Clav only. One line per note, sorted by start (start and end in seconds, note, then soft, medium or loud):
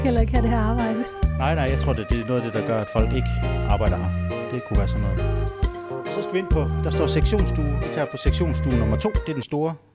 0.35 0.50 A#2 medium
0.79 0.94 A#2 medium
2.38 2.47 C3 medium
2.55 2.70 D3 medium
2.99 3.14 A#2 medium
3.43 3.58 C3 medium
3.87 4.02 A#2 medium
4.30 4.46 A#2 medium
5.90 5.99 C3 medium
6.07 6.22 D#3 medium
6.51 6.66 D#3 medium
6.95 7.10 C3 medium
7.39 7.54 A#2 medium
7.83 7.98 A#2 medium